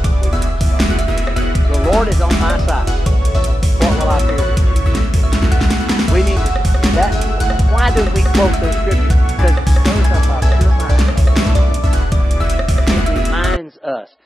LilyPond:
<<
  \new Staff \with { instrumentName = "Digital synth lead" } { \time 4/4 \key fis \minor \tempo 4 = 159 d'''8. e'''8 r16 d'''8. fis'''16 r16 e'''8. fis'''8 | d'''8. e'''8 r16 d'''8. fis'''16 r16 e'''8. fis'''8 | cis'''8. e'''8 r16 cis'''8. fis'''16 r16 e'''8. fis'''8 | cis'''8. e'''8 r16 cis'''8. fis'''16 e'''8 r16 fis'''16 fis'''16 r16 |
cis'''8. e'''8 r16 cis'''8. fis'''16 r16 e'''8. fis'''8 | cis'''8. e'''8 r16 cis'''8. fis'''16 r16 e'''8. e'''8 | cis'''8. d'''8 r16 cis'''8. e'''16 r16 d'''8. e'''8 | cis'''8. d'''8 r16 cis'''8. e'''16 d'''8 r16 e'''16 fis'''16 r16 |
d'''8. e'''8 r16 d'''8. fis'''16 r16 e'''8. fis'''8 | }
  \new Staff \with { instrumentName = "Synth pluck" } { \time 4/4 \key fis \minor d''8 r16 e''8 r16 e''8. r16 e''8. r16 e''8 | r16 e''8 r4 e''8 r16 d''4~ d''16 r16 | cis''8 r16 cis''8 r16 cis''8. r16 cis''8. r16 cis''8 | r16 cis''8 r4 e''8 r16 fis''4~ fis''16 r16 |
e''8 r16 fis''8 r16 fis''8. r16 fis''8. r16 fis''8 | r16 fis''8 r4 fis''8 r16 e''4~ e''16 r16 | fis''8 r16 gis''8 r16 gis''8. r16 gis''8. r16 gis''8 | r16 gis''8 r4 e''8 r16 d''4~ d''16 r16 |
d''8 r16 e''8 r16 e''8. r16 e''8. r16 e''8 | }
  \new Staff \with { instrumentName = "Supersaw synth" } { \time 4/4 \key fis \minor <b e' fis' gis' d''>8. <b e' fis' gis' e''>8 r16 <b e' fis' gis' d''>8. <b e' fis' gis' fis''>16 r16 <b e' fis' gis' e''>8. <b e' fis' gis' fis''>8 | <b e' fis' gis' d''>8. <b e' fis' gis' e''>8 r16 <b e' fis' gis' d''>8. <b e' fis' gis' fis''>16 r16 <b e' fis' gis' e''>8. <b e' fis' gis' fis''>8 | <b e' fis' a' cis''>8. <b e' fis' a' e''>8 r16 <b e' fis' a' cis''>8. <b e' fis' a' fis''>16 r16 <b e' fis' a' e''>8. <b e' fis' a' fis''>8 | <b e' fis' a' cis''>8. <b e' fis' a' e''>8 r16 <b e' fis' a' cis''>8. <b e' fis' a' fis''>16 <b e' fis' a' e''>8 r16 <b e' fis' a' fis''>16 <b e' fis' a' fis''>16 r16 |
<a e' fis' gis' cis''>8. <a e' fis' gis' e''>8 r16 <a e' fis' gis' cis''>8. <a e' fis' gis' fis''>16 r16 <a e' fis' gis' e''>8. <a e' fis' gis' fis''>8 | <a e' fis' gis' cis''>8. <a e' fis' gis' e''>8 r16 <a e' fis' gis' cis''>8. <a e' fis' gis' fis''>16 r16 <a e' fis' gis' e''>8. <b d' e' a' e''>8 | <b d' e' a' cis''>8. <b d' e' a' d''>8 r16 <b d' e' a' cis''>8. <b d' e' a' e''>16 r16 <b d' e' a' d''>8. <b d' e' a' e''>8 | <b d' e' a' cis''>8. <b d' e' a' d''>8 r16 <b d' e' a' cis''>8. <b d' e' a' e''>16 <b d' e' a' d''>8 r16 <b d' e' a' e''>16 <b e' fis' gis' fis''>16 r16 |
<b e' fis' gis' d''>8. <b e' fis' gis' e''>8 r16 <b e' fis' gis' d''>8. <b e' fis' gis' fis''>16 r16 <b e' fis' gis' e''>8. <b e' fis' gis' fis''>8 | }
  \new Staff \with { instrumentName = "808-style bass" } { \clef bass \time 4/4 \key fis \minor e,,8. e,,8. e,,8. e,,8 e,,8. e,,8 | e,,8. e,,8. e,,8. e,,8 e,,8. e,,8 | a,,8. a,,8. a,,8. a,,8 a,,8. a,,8 | a,,8. a,,8. a,,8. a,,16 a,,8 r4 |
fis,,8. fis,,8. fis,,8. fis,,8 fis,,8. fis,,8 | fis,,8. fis,,8. fis,,8. fis,,8 fis,,8. b,,8 | b,,8. b,,8. b,,8. b,,8 b,,8. b,,8 | b,,8. b,,8. b,,8. b,,16 b,,8. b,,16 e,,8 |
e,,8. e,,8. e,,8. e,,8 e,,8. e,,8 | }
  \new DrumStaff \with { instrumentName = "Drums" } \drummode { \time 4/4 <hh bd>8 hh8 hh8 <hho bd>8 <hh sn>8 hh8 hh16 ss16 hh8 | <hh bd>8 hh8 <hh sn>8 <hho bd>8 <hh sn>8 <hh ss>16 bd16 hh8 hh8 | <hh bd>8 hh8 hh8 <hho bd>8 <hh sn>8 hh8 hh16 ss16 hh8 | <hh bd>8 hh8 <hh sn>8 <hho bd>8 <hh sn>16 sn16 hh16 <bd sn>16 <hh sn>8 <hh sn>16 sn16 |
<cymc hh bd>8 hh8 hh16 ss16 <hho bd>16 ss16 <hh sn>8 hh8 hh8 hh16 ss16 | <hh bd>8 hh8 <hh sn>16 ss16 <hho bd>16 ss16 <hh sn>8 hh8 hh8 hh8 | <hh bd>8 hh8 hh16 ss16 <hho bd>16 ss16 <hh sn>8 hh8 hh8 hh16 ss16 | <hh bd>8 hh8 <hh sn>16 ss16 <hho bd>16 ss16 <hh sn>8 hh8 hh8 hh8 |
<hh bd>8 hh8 hh16 ss16 <hho bd>16 ss16 <hh sn>8 hh8 hh8 hh16 ss16 | }
>>